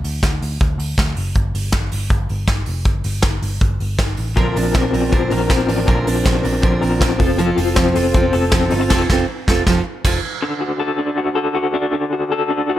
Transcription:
0.04 picked electric bass D2, open hi-hat
0.23 picked electric bass D2, kick, snare, closed hi-hat
0.42 picked electric bass D2, open hi-hat
0.61 picked electric bass D2, kick, closed hi-hat
0.78 picked electric bass D2, open hi-hat
0.98 picked electric bass D2, kick, snare, closed hi-hat
1.16 picked electric bass F#1, open hi-hat
1.35 picked electric bass G1, kick, closed hi-hat
1.54 picked electric bass G1, open hi-hat
1.72 picked electric bass G1, kick, snare, closed hi-hat
1.92 picked electric bass G1, open hi-hat
2.10 picked electric bass G1, kick, closed hi-hat
2.29 picked electric bass G1, open hi-hat
2.48 picked electric bass G1, kick, snare, closed hi-hat
2.66 picked electric bass F1, open hi-hat
2.85 picked electric bass G1, kick, closed hi-hat
3.04 picked electric bass G1, open hi-hat
3.22 picked electric bass G1, kick, snare, closed hi-hat
3.42 picked electric bass G1, open hi-hat
3.61 picked electric bass G1, kick, closed hi-hat
3.80 picked electric bass G1, open hi-hat
3.98 picked electric bass G1, kick, snare, closed hi-hat
4.17 picked electric bass A1, open hi-hat
4.37 picked electric bass A#1, steel-string acoustic guitar A#2 D3 F3 C4 D4 A#4, kick, closed hi-hat
4.56 picked electric bass A#1, steel-string acoustic guitar F3 C4 D4 A#4, open hi-hat
4.74 picked electric bass A#1, steel-string acoustic guitar F3 C4 D4 A#4, kick, snare
4.93 picked electric bass A#1, steel-string acoustic guitar F3 C4 D4 A#4, open hi-hat
5.12 picked electric bass A#1, steel-string acoustic guitar A#2 D3 F3 C4 D4 A#4, kick, closed hi-hat
5.30 picked electric bass A#1, steel-string acoustic guitar F3 C4 D4 A#4, open hi-hat
5.49 picked electric bass A#1, steel-string acoustic guitar F3 C4 D4 A#4, kick, snare, closed hi-hat
5.68 picked electric bass A1, steel-string acoustic guitar F3 C4 D4 A#4, open hi-hat
5.88 picked electric bass A#1, steel-string acoustic guitar A#2 D3 F3 C4 D4 A#4, kick, closed hi-hat
6.07 picked electric bass A#1, steel-string acoustic guitar F3 C4 D4 A#4, open hi-hat
6.25 picked electric bass A#1, steel-string acoustic guitar F3 C4 D4 A#4, kick, snare
6.43 picked electric bass A#1, steel-string acoustic guitar F3 C4 D4 A#4, open hi-hat
6.62 picked electric bass A#1, steel-string acoustic guitar A#2 D3 F3 C4 D4 A#4, kick, closed hi-hat
6.82 picked electric bass A#1, steel-string acoustic guitar F3 C4 D4 A#4, open hi-hat
7.01 picked electric bass A#1, steel-string acoustic guitar F3 C4 D4 A#4, kick, snare, closed hi-hat
7.19 picked electric bass F1, clean electric guitar F3, steel-string acoustic guitar C4 F4 A4, kick, open hi-hat
7.38 steel-string acoustic guitar F3 C4 F4 A4, closed hi-hat
7.57 picked electric bass F1, steel-string acoustic guitar C4 F4 A4, open hi-hat
7.76 picked electric bass F1, steel-string acoustic guitar F3 C4 F4 A4, kick, snare
7.95 picked electric bass F1, steel-string acoustic guitar C4 F4 A4, open hi-hat
8.14 picked electric bass F1, steel-string acoustic guitar F3 C4 F4 A4, kick, closed hi-hat
8.33 picked electric bass F1, steel-string acoustic guitar C4 F4 A4, open hi-hat
8.52 picked electric bass F1, steel-string acoustic guitar F3 C4 F4, kick, snare, closed hi-hat
8.56 steel-string acoustic guitar A4
8.70 picked electric bass G1, clean electric guitar D#4, steel-string acoustic guitar F4 A4, open hi-hat
8.75 steel-string acoustic guitar C4
8.81 clean electric guitar F4
8.90 picked electric bass F1, steel-string acoustic guitar F3, kick, snare, crash
8.94 steel-string acoustic guitar C4 F4 A4
9.10 picked electric bass F1, steel-string acoustic guitar C4 F4 A4, kick, snare
9.48 picked electric bass F1, steel-string acoustic guitar C4 F4 A4, kick, snare
9.67 picked electric bass F1, steel-string acoustic guitar F3 C4 F4 A4, kick, snare
10.04 picked electric bass F1, steel-string acoustic guitar F3 C4 F4 A4, kick, snare, crash
10.42 clean electric guitar D3
10.61 clean electric guitar F#4
10.80 clean electric guitar A4
10.98 clean electric guitar D4
11.17 clean electric guitar F#4
11.35 clean electric guitar A4
11.55 clean electric guitar F#4
11.74 clean electric guitar D4
11.93 clean electric guitar D3
12.13 clean electric guitar F#4
12.32 clean electric guitar A4
12.50 clean electric guitar D4
12.69 clean electric guitar F#4

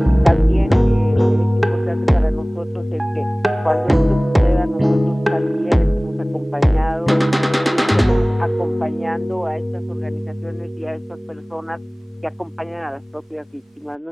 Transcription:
Already playing: analog synth pad B2 C#3 G#3 B3 C#4, fm electric piano C#3 G#3 D#4 E4 A#4
0.06 analog synth bass B1
0.26 analog synth bass A1, kick
0.70 fm electric piano G#2 G#3 B3 F#4, kick
0.75 fm electric piano A#4
1.16 fm electric piano G#2 G#3 B3 F#4
1.20 fm electric piano A#4
1.63 cross-stick
2.08 kick
3.00 fm electric piano G#5
3.45 fm electric piano D#5 F#5, cross-stick
3.70 fm electric piano B4 D#5
3.88 fm electric piano C#3 G#3 D#4 E4, kick
3.93 fm electric piano B4
4.35 kick
4.79 fm electric piano C#3 G#3 D#4 E4
4.84 fm electric piano G#4
5.26 cross-stick
5.72 kick
6.63 kick
7.06 fm electric piano C#3 G#3 D#4 E4, snare
7.11 fm electric piano B4
7.21 snare
7.33 snare
7.43 snare
7.54 snare
7.66 snare
7.78 snare
7.89 fm electric piano G#2, snare
7.95 fm electric piano G#3, kick, snare
8.00 fm electric piano B3
8.05 fm electric piano F#4
8.09 fm electric piano A#4

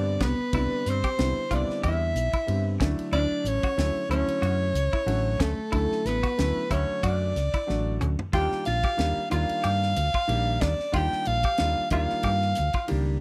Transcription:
Already playing: fretless electric bass G2, grand piano D3 G3 B3 C4 D4, hollow-body jazz guitar D4, soprano saxophone D5
0.20 fretless electric bass C2, clean electric guitar B3, soprano saxophone B4, kick, snare, hi-hat pedal, ride
0.25 hollow-body jazz guitar B3
0.39 muted fretless electric bass stroke
0.53 fretless electric bass C2, grand piano C3 D3 G3 B3 D4, clean electric guitar E4, kick, ride
0.86 fretless electric bass G2, soprano saxophone C5, snare, hi-hat pedal, ride
0.90 hollow-body jazz guitar C4
1.04 clean electric guitar G4, kick, ride
1.18 fretless electric bass C2, grand piano D3 G3 B3 C4 E4, snare, ride
1.50 fretless electric bass C2, grand piano D3 G3 B3 C4 E4, clean electric guitar F4, soprano saxophone D5, kick, hi-hat pedal, ride
1.56 hollow-body jazz guitar D4
1.69 muted fretless electric bass stroke, snare
1.83 fretless electric bass E2, clean electric guitar G4, soprano saxophone E5, kick, ride
1.88 hollow-body jazz guitar E4
2.15 fretless electric bass B1, hi-hat pedal, ride
2.33 clean electric guitar E4, muted fretless electric bass stroke, kick, ride
2.47 fretless electric bass G2, grand piano D3 G3 B3 C4 G4, ride
2.80 fretless electric bass D2, grand piano D3 F#3 A3 D4 E4, clean electric guitar C#4, kick, snare, hi-hat pedal, ride
2.99 ride
3.12 fretless electric bass D2, hollow-body jazz guitar D4, clean electric guitar E4, soprano saxophone D5, ride
3.44 fretless electric bass A1, hollow-body jazz guitar C#4, soprano saxophone C#5, hi-hat pedal, ride
3.63 clean electric guitar F#4, muted fretless electric bass stroke, kick, ride
3.77 fretless electric bass D2, grand piano D3 F#3 A3 C#4 E4, snare, ride
4.09 fretless electric bass D2, grand piano D3 F#3 A3 C#4 E4, clean electric guitar E4, soprano saxophone C#5, hi-hat pedal, ride
4.13 hollow-body jazz guitar C#4
4.28 muted fretless electric bass stroke, ride
4.42 fretless electric bass F#2, clean electric guitar F#4, ride
4.74 fretless electric bass C#2, hi-hat pedal, ride
4.93 clean electric guitar E4, muted fretless electric bass stroke, kick
5.06 fretless electric bass A1, grand piano D3 F#3 A3 C#4 F#4, ride
5.40 fretless electric bass D2, hollow-body jazz guitar A3, clean electric guitar C#4, soprano saxophone A4, kick, snare, hi-hat pedal, ride
5.58 muted fretless electric bass stroke
5.71 fretless electric bass D2, grand piano D3 F#3 A3 C#4 E4, clean electric guitar E4, kick, ride
5.92 snare
6.05 fretless electric bass A1, hollow-body jazz guitar B3, soprano saxophone B4, snare, hi-hat pedal, ride
6.23 clean electric guitar F#4, muted fretless electric bass stroke, kick, ride
6.38 fretless electric bass D2, grand piano D3 F#3 A3 C#4 E4, snare, ride
6.69 fretless electric bass D2, grand piano D3 F#3 A3 C#4 F#4, clean electric guitar E4, soprano saxophone C#5, kick, hi-hat pedal, ride
6.74 hollow-body jazz guitar C#4
7.03 fretless electric bass F#2, hollow-body jazz guitar D4, clean electric guitar F#4, soprano saxophone D5, kick, ride
7.36 fretless electric bass C#2, snare, hi-hat pedal, ride
7.54 clean electric guitar E4, muted fretless electric bass stroke, kick, ride
7.67 fretless electric bass A1, grand piano D3 F#3 A3 D4 F#4, snare
8.01 fretless electric bass D2, clean electric guitar C#4, hi-hat pedal, mid tom
8.19 muted fretless electric bass stroke, floor tom
8.32 fretless electric bass D#2, grand piano D#3 G3 A#3 D4 F4, clean electric guitar F4, hollow-body jazz guitar G4, soprano saxophone G5, kick, ride
8.52 muted fretless electric bass stroke, snare
8.65 fretless electric bass A#1, hollow-body jazz guitar F4, soprano saxophone F5, snare, hi-hat pedal, ride
8.83 clean electric guitar G4, muted fretless electric bass stroke, kick, ride
8.97 fretless electric bass D#2, grand piano D#3 G3 A#3 D4 G4, snare, ride
9.30 fretless electric bass D#2, grand piano D#3 G3 A#3 D4 F4, clean electric guitar F4, hollow-body jazz guitar F4, soprano saxophone F5, hi-hat pedal, ride
9.49 ride
9.64 fretless electric bass G2, clean electric guitar G4, ride
9.83 snare
9.96 fretless electric bass D2, hi-hat pedal, ride
10.14 clean electric guitar F4, kick
10.27 fretless electric bass A#1, grand piano D#3 G3 A#3 D4 G4, ride
10.61 fretless electric bass D#2, hollow-body jazz guitar D4, clean electric guitar D4, soprano saxophone D5, kick, snare, hi-hat pedal, ride
10.79 muted fretless electric bass stroke, snare
10.92 fretless electric bass D#2, grand piano D#3 G3 A#3 D4 F4, clean electric guitar F4, hollow-body jazz guitar G4, soprano saxophone G5, kick, ride
11.12 muted fretless electric bass stroke, snare
11.25 fretless electric bass A#1, hollow-body jazz guitar F4, soprano saxophone F5, hi-hat pedal, ride
11.43 clean electric guitar G4, muted fretless electric bass stroke, kick, ride
11.58 fretless electric bass D#2, grand piano D#3 G3 A#3 D4 F4, snare, ride
11.90 fretless electric bass D#2, grand piano D#3 G3 A#3 D4 F4, clean electric guitar F4, hollow-body jazz guitar F4, soprano saxophone F5, kick, hi-hat pedal, ride
12.09 muted fretless electric bass stroke, snare
12.23 fretless electric bass G2, clean electric guitar G4, kick, ride
12.42 snare
12.55 fretless electric bass D2, snare, hi-hat pedal, ride
12.73 clean electric guitar F4, kick, ride
12.88 fretless electric bass C#2, grand piano D#3 G3 A#3 D4 G4, ride

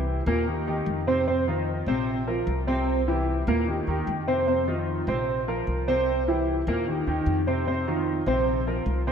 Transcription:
Already playing: upright bass C2, grand piano E3 E4 G4
0.26 upright bass D#2, grand piano A#2 A#3 A#4
0.47 grand piano D#3 D#4 G4
0.67 grand piano D#3 D#4 G4
0.86 upright bass F2
1.07 grand piano C3 C4 C5
1.27 grand piano C3 C4 C5
1.48 grand piano D#3 D#4 F4
1.86 upright bass A#1, grand piano C3 C4 C5
2.27 grand piano F3 F4 A#4
2.47 upright bass C2
2.67 grand piano C3 C4 C5
3.08 grand piano E3 E4 G4
3.47 upright bass D#2, grand piano A#2 A#3 A#4
3.67 grand piano D#3 D#4 G4
3.87 upright bass D#2, grand piano D#3 D#4 G4
4.07 upright bass F2
4.27 grand piano C3 C4 C5
4.47 grand piano C3 C4 C5
4.67 grand piano D#3 D#4 F4
5.07 upright bass A#1, grand piano C3 C4 C5
5.48 grand piano F3 F4 A#4
5.67 upright bass C2
5.88 grand piano C3 C4 C5
6.28 grand piano E3 E4 G4
6.67 upright bass D#2, grand piano A#2 A#3 A#4
6.88 grand piano D#3 D#4 G4
7.07 upright bass D#2, grand piano D#3 D#4 G4
7.26 upright bass F2
7.47 grand piano C3 C4 C5
7.67 grand piano C3 C4 C5
7.87 grand piano D#3 D#4 F4
8.26 upright bass A#1, grand piano C3 C4 C5
8.67 grand piano F3 F4 A#4
8.86 upright bass C2
9.07 grand piano C3 C4 C5

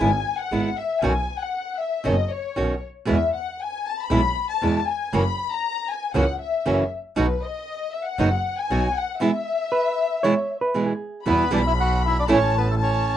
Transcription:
Already playing: violin section G#5
0.00 double bass G#1, nylon-string guitar B3 E4
0.38 violin section F#5
0.51 double bass G#1, nylon-string guitar G#3 B3 E4
0.76 violin section E5
1.02 double bass B1, nylon-string guitar B2 D#3 C#4 F#4, violin section G#5
1.41 violin section F#5
1.79 violin section E5
2.04 double bass F#1, nylon-string guitar B2 D#3 C#4 F#4, violin section D#5
2.31 violin section C#5
2.56 double bass B1, nylon-string guitar B2 D#3 C#4 F#4
3.05 double bass E2, nylon-string guitar B2 E3 G#3 B3 E4
3.10 violin section E5
3.34 violin section F#5
3.61 violin section G#5
3.87 violin section A5
4.00 violin section B5
4.10 double bass B1, nylon-string guitar B2 E3 G#3 B3 E4
4.50 violin section A5
4.62 double bass E2, nylon-string guitar B2 E3 G#3 B3 E4
4.88 violin section G#5
5.13 double bass F#1, nylon-string guitar C#3 E3 A#3 C#4 F#4, violin section B5
5.51 violin section A#5
5.89 violin section G#5
6.14 double bass C#2, nylon-string guitar C#3 E3 A#3 C#4 F#4, violin section F#5
6.40 violin section E5
6.66 double bass F#1, nylon-string guitar C#3 E3 A#3 C#4 F#4
7.16 double bass B1, nylon-string guitar B2 F#3 B3 D#4 F#4, violin section B4
7.43 violin section D#5
7.93 violin section E5
8.05 violin section F#5
8.18 double bass F#1, nylon-string guitar B2 F#3 B3 D#4 F#4
8.58 violin section G#5
8.70 double bass B1, nylon-string guitar B2 F#3 B3 D#4 F#4
8.96 violin section F#5
9.20 nylon-string guitar B2 E3 G#3 B3 E4, violin section E5
9.72 hollow-body jazz guitar B4
10.23 nylon-string guitar B2 E3 G#3 B3 E4, hollow-body jazz guitar C#5
10.61 hollow-body jazz guitar B4
10.74 nylon-string guitar B2 E3 G#3 B3 E4
10.86 hollow-body jazz guitar G#4
11.26 double bass E2, nylon-string guitar B2 E3 G3 B3 E4, bandoneon B3 B4, violin section B5
11.51 double bass B1, nylon-string guitar B2 E3 G3 B3 E4, bandoneon D4 D5
11.67 bandoneon E4 E5
11.80 bandoneon F#4 F#5
12.06 bandoneon E4 E5
12.19 bandoneon D4 D5
12.28 double bass A1, nylon-string guitar E3 A3 C#4 E4, violin section A5
12.32 bandoneon C#4 C#5
12.58 bandoneon B3 B4
12.70 bandoneon A3 A4
12.79 bandoneon C#4 C#5, violin section A5

